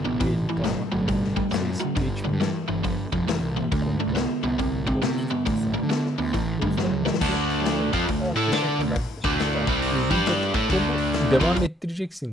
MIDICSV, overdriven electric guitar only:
0, 0, Header, 1, 2, 480
1, 0, Start_track
1, 0, Tempo, 436681
1, 230, Time_signature, 4, 2, 24, 8
1, 12831, End_track
2, 0, Start_track
2, 0, Title_t, "Overdriven electric guitar"
2, 0, Program_c, 0, 29
2, 51, Note_on_c, 0, 50, 76
2, 57, Note_on_c, 0, 59, 83
2, 209, Note_off_c, 0, 50, 0
2, 212, Note_off_c, 0, 59, 0
2, 223, Note_on_c, 0, 45, 81
2, 223, Note_on_c, 0, 52, 77
2, 505, Note_off_c, 0, 45, 0
2, 505, Note_off_c, 0, 52, 0
2, 538, Note_on_c, 0, 45, 69
2, 541, Note_on_c, 0, 52, 78
2, 690, Note_off_c, 0, 45, 0
2, 695, Note_off_c, 0, 52, 0
2, 703, Note_on_c, 0, 45, 87
2, 708, Note_on_c, 0, 54, 84
2, 986, Note_off_c, 0, 45, 0
2, 988, Note_off_c, 0, 54, 0
2, 1009, Note_on_c, 0, 45, 68
2, 1013, Note_on_c, 0, 54, 75
2, 1170, Note_off_c, 0, 45, 0
2, 1173, Note_off_c, 0, 54, 0
2, 1187, Note_on_c, 0, 45, 70
2, 1189, Note_on_c, 0, 55, 86
2, 1469, Note_off_c, 0, 45, 0
2, 1470, Note_off_c, 0, 55, 0
2, 1500, Note_on_c, 0, 45, 69
2, 1504, Note_on_c, 0, 55, 81
2, 1651, Note_off_c, 0, 45, 0
2, 1659, Note_off_c, 0, 55, 0
2, 1665, Note_on_c, 0, 45, 73
2, 1667, Note_on_c, 0, 54, 88
2, 1948, Note_off_c, 0, 45, 0
2, 1950, Note_off_c, 0, 54, 0
2, 1979, Note_on_c, 0, 45, 75
2, 1986, Note_on_c, 0, 54, 85
2, 2137, Note_off_c, 0, 45, 0
2, 2141, Note_off_c, 0, 54, 0
2, 2152, Note_on_c, 0, 43, 68
2, 2156, Note_on_c, 0, 50, 82
2, 2433, Note_off_c, 0, 43, 0
2, 2435, Note_off_c, 0, 50, 0
2, 2470, Note_on_c, 0, 43, 70
2, 2474, Note_on_c, 0, 50, 68
2, 2623, Note_off_c, 0, 43, 0
2, 2626, Note_off_c, 0, 50, 0
2, 2643, Note_on_c, 0, 43, 81
2, 2647, Note_on_c, 0, 52, 85
2, 2919, Note_off_c, 0, 43, 0
2, 2921, Note_off_c, 0, 52, 0
2, 2946, Note_on_c, 0, 43, 75
2, 2948, Note_on_c, 0, 52, 73
2, 3102, Note_off_c, 0, 43, 0
2, 3103, Note_off_c, 0, 52, 0
2, 3118, Note_on_c, 0, 43, 71
2, 3126, Note_on_c, 0, 53, 94
2, 3397, Note_off_c, 0, 43, 0
2, 3401, Note_off_c, 0, 53, 0
2, 3439, Note_on_c, 0, 43, 63
2, 3442, Note_on_c, 0, 53, 95
2, 3589, Note_off_c, 0, 43, 0
2, 3591, Note_off_c, 0, 53, 0
2, 3609, Note_on_c, 0, 43, 83
2, 3616, Note_on_c, 0, 52, 79
2, 3884, Note_off_c, 0, 43, 0
2, 3887, Note_off_c, 0, 52, 0
2, 3919, Note_on_c, 0, 43, 82
2, 3925, Note_on_c, 0, 52, 80
2, 4070, Note_off_c, 0, 43, 0
2, 4073, Note_off_c, 0, 52, 0
2, 4086, Note_on_c, 0, 50, 71
2, 4089, Note_on_c, 0, 57, 81
2, 4362, Note_off_c, 0, 50, 0
2, 4364, Note_off_c, 0, 57, 0
2, 4393, Note_on_c, 0, 50, 63
2, 4398, Note_on_c, 0, 57, 80
2, 4548, Note_off_c, 0, 50, 0
2, 4550, Note_off_c, 0, 57, 0
2, 4562, Note_on_c, 0, 50, 75
2, 4564, Note_on_c, 0, 59, 93
2, 4841, Note_off_c, 0, 50, 0
2, 4842, Note_off_c, 0, 59, 0
2, 4870, Note_on_c, 0, 50, 72
2, 4875, Note_on_c, 0, 59, 76
2, 5026, Note_off_c, 0, 50, 0
2, 5029, Note_off_c, 0, 59, 0
2, 5038, Note_on_c, 0, 50, 76
2, 5044, Note_on_c, 0, 60, 96
2, 5319, Note_off_c, 0, 50, 0
2, 5322, Note_off_c, 0, 60, 0
2, 5349, Note_on_c, 0, 50, 75
2, 5359, Note_on_c, 0, 60, 88
2, 5503, Note_off_c, 0, 50, 0
2, 5511, Note_off_c, 0, 60, 0
2, 5517, Note_on_c, 0, 50, 83
2, 5523, Note_on_c, 0, 59, 101
2, 5799, Note_off_c, 0, 50, 0
2, 5802, Note_off_c, 0, 59, 0
2, 5835, Note_on_c, 0, 50, 76
2, 5839, Note_on_c, 0, 59, 90
2, 5986, Note_off_c, 0, 50, 0
2, 5992, Note_off_c, 0, 59, 0
2, 5999, Note_on_c, 0, 50, 69
2, 6004, Note_on_c, 0, 57, 85
2, 6280, Note_off_c, 0, 50, 0
2, 6282, Note_off_c, 0, 57, 0
2, 6308, Note_on_c, 0, 50, 56
2, 6314, Note_on_c, 0, 57, 72
2, 6466, Note_off_c, 0, 50, 0
2, 6469, Note_off_c, 0, 57, 0
2, 6478, Note_on_c, 0, 50, 83
2, 6485, Note_on_c, 0, 59, 79
2, 6760, Note_off_c, 0, 50, 0
2, 6763, Note_off_c, 0, 59, 0
2, 6795, Note_on_c, 0, 50, 67
2, 6799, Note_on_c, 0, 59, 66
2, 6949, Note_off_c, 0, 50, 0
2, 6951, Note_off_c, 0, 59, 0
2, 6958, Note_on_c, 0, 45, 74
2, 6965, Note_on_c, 0, 52, 75
2, 7239, Note_off_c, 0, 45, 0
2, 7243, Note_off_c, 0, 52, 0
2, 7273, Note_on_c, 0, 45, 80
2, 7277, Note_on_c, 0, 55, 82
2, 7428, Note_off_c, 0, 45, 0
2, 7430, Note_off_c, 0, 55, 0
2, 7447, Note_on_c, 0, 45, 81
2, 7452, Note_on_c, 0, 54, 93
2, 7724, Note_off_c, 0, 45, 0
2, 7726, Note_off_c, 0, 54, 0
2, 7752, Note_on_c, 0, 45, 80
2, 7759, Note_on_c, 0, 54, 84
2, 7907, Note_off_c, 0, 45, 0
2, 7911, Note_off_c, 0, 54, 0
2, 7927, Note_on_c, 0, 50, 83
2, 7932, Note_on_c, 0, 57, 86
2, 7932, Note_on_c, 0, 62, 91
2, 8704, Note_off_c, 0, 50, 0
2, 8706, Note_off_c, 0, 57, 0
2, 8706, Note_off_c, 0, 62, 0
2, 8713, Note_on_c, 0, 53, 74
2, 8719, Note_on_c, 0, 60, 88
2, 8722, Note_on_c, 0, 65, 95
2, 8879, Note_off_c, 0, 53, 0
2, 8882, Note_off_c, 0, 60, 0
2, 8884, Note_off_c, 0, 65, 0
2, 8888, Note_on_c, 0, 50, 56
2, 8891, Note_on_c, 0, 57, 75
2, 9132, Note_off_c, 0, 50, 0
2, 9133, Note_off_c, 0, 57, 0
2, 9191, Note_on_c, 0, 57, 89
2, 9196, Note_on_c, 0, 64, 89
2, 9200, Note_on_c, 0, 69, 109
2, 9358, Note_off_c, 0, 57, 0
2, 9360, Note_off_c, 0, 64, 0
2, 9362, Note_off_c, 0, 69, 0
2, 9374, Note_on_c, 0, 62, 88
2, 9378, Note_on_c, 0, 69, 88
2, 9384, Note_on_c, 0, 74, 108
2, 9666, Note_off_c, 0, 62, 0
2, 9669, Note_off_c, 0, 69, 0
2, 9672, Note_off_c, 0, 74, 0
2, 9686, Note_on_c, 0, 50, 68
2, 9689, Note_on_c, 0, 57, 78
2, 9815, Note_off_c, 0, 50, 0
2, 9817, Note_off_c, 0, 57, 0
2, 10160, Note_on_c, 0, 50, 91
2, 10166, Note_on_c, 0, 57, 89
2, 10171, Note_on_c, 0, 62, 96
2, 10624, Note_off_c, 0, 50, 0
2, 10627, Note_off_c, 0, 57, 0
2, 10629, Note_off_c, 0, 62, 0
2, 10636, Note_on_c, 0, 48, 85
2, 10638, Note_on_c, 0, 55, 93
2, 10644, Note_on_c, 0, 60, 92
2, 11094, Note_off_c, 0, 55, 0
2, 11101, Note_off_c, 0, 48, 0
2, 11105, Note_off_c, 0, 60, 0
2, 11107, Note_on_c, 0, 55, 97
2, 11114, Note_on_c, 0, 62, 100
2, 11114, Note_on_c, 0, 67, 101
2, 11575, Note_off_c, 0, 55, 0
2, 11579, Note_off_c, 0, 62, 0
2, 11579, Note_off_c, 0, 67, 0
2, 11585, Note_on_c, 0, 57, 102
2, 11593, Note_on_c, 0, 64, 100
2, 11597, Note_on_c, 0, 69, 109
2, 11748, Note_off_c, 0, 57, 0
2, 11755, Note_off_c, 0, 64, 0
2, 11756, Note_off_c, 0, 69, 0
2, 11758, Note_on_c, 0, 50, 78
2, 11761, Note_on_c, 0, 57, 90
2, 11766, Note_on_c, 0, 62, 95
2, 12524, Note_off_c, 0, 50, 0
2, 12529, Note_on_c, 0, 53, 84
2, 12533, Note_off_c, 0, 57, 0
2, 12534, Note_off_c, 0, 62, 0
2, 12537, Note_on_c, 0, 60, 81
2, 12538, Note_on_c, 0, 65, 94
2, 12701, Note_off_c, 0, 53, 0
2, 12705, Note_off_c, 0, 60, 0
2, 12705, Note_off_c, 0, 65, 0
2, 12710, Note_on_c, 0, 50, 59
2, 12715, Note_on_c, 0, 57, 75
2, 12831, Note_off_c, 0, 50, 0
2, 12831, Note_off_c, 0, 57, 0
2, 12831, End_track
0, 0, End_of_file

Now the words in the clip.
bir elin parmaklarının sayısını geçmiyor e, bu konuda e, blog tutan insanlar. O yüzden bence değerli. Ya, teşekkürler, teşekkürler. Uzun patika komu devam ettireceksin